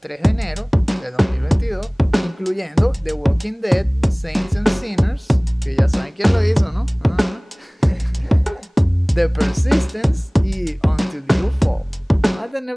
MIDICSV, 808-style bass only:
0, 0, Header, 1, 2, 480
1, 0, Start_track
1, 0, Tempo, 631579
1, 188, Time_signature, 4, 2, 24, 8
1, 9514, End_track
2, 0, Start_track
2, 0, Title_t, "808-style bass"
2, 0, Program_c, 0, 38
2, 188, Note_on_c, 0, 29, 112
2, 501, Note_off_c, 0, 29, 0
2, 556, Note_on_c, 0, 32, 89
2, 652, Note_off_c, 0, 32, 0
2, 907, Note_on_c, 0, 36, 93
2, 1112, Note_off_c, 0, 36, 0
2, 1148, Note_on_c, 0, 29, 107
2, 1461, Note_off_c, 0, 29, 0
2, 1517, Note_on_c, 0, 30, 92
2, 1612, Note_off_c, 0, 30, 0
2, 2108, Note_on_c, 0, 29, 107
2, 2421, Note_off_c, 0, 29, 0
2, 2475, Note_on_c, 0, 32, 89
2, 2571, Note_off_c, 0, 32, 0
2, 2826, Note_on_c, 0, 36, 95
2, 3067, Note_on_c, 0, 29, 100
2, 3078, Note_off_c, 0, 36, 0
2, 3380, Note_off_c, 0, 29, 0
2, 3435, Note_on_c, 0, 30, 93
2, 3640, Note_off_c, 0, 30, 0
2, 3789, Note_on_c, 0, 29, 92
2, 3897, Note_off_c, 0, 29, 0
2, 4028, Note_on_c, 0, 34, 108
2, 4341, Note_off_c, 0, 34, 0
2, 4395, Note_on_c, 0, 37, 83
2, 4491, Note_off_c, 0, 37, 0
2, 4746, Note_on_c, 0, 41, 99
2, 4952, Note_off_c, 0, 41, 0
2, 4988, Note_on_c, 0, 34, 112
2, 5301, Note_off_c, 0, 34, 0
2, 5357, Note_on_c, 0, 36, 84
2, 5452, Note_off_c, 0, 36, 0
2, 5949, Note_on_c, 0, 34, 109
2, 6261, Note_off_c, 0, 34, 0
2, 6316, Note_on_c, 0, 37, 91
2, 6412, Note_off_c, 0, 37, 0
2, 6668, Note_on_c, 0, 41, 89
2, 6872, Note_off_c, 0, 41, 0
2, 6908, Note_on_c, 0, 34, 107
2, 7221, Note_off_c, 0, 34, 0
2, 7275, Note_on_c, 0, 36, 89
2, 7480, Note_off_c, 0, 36, 0
2, 7630, Note_on_c, 0, 34, 93
2, 7737, Note_off_c, 0, 34, 0
2, 7869, Note_on_c, 0, 29, 108
2, 8181, Note_off_c, 0, 29, 0
2, 8237, Note_on_c, 0, 32, 89
2, 8332, Note_off_c, 0, 32, 0
2, 8587, Note_on_c, 0, 36, 93
2, 8792, Note_off_c, 0, 36, 0
2, 8829, Note_on_c, 0, 29, 103
2, 9141, Note_off_c, 0, 29, 0
2, 9197, Note_on_c, 0, 30, 94
2, 9292, Note_off_c, 0, 30, 0
2, 9514, End_track
0, 0, End_of_file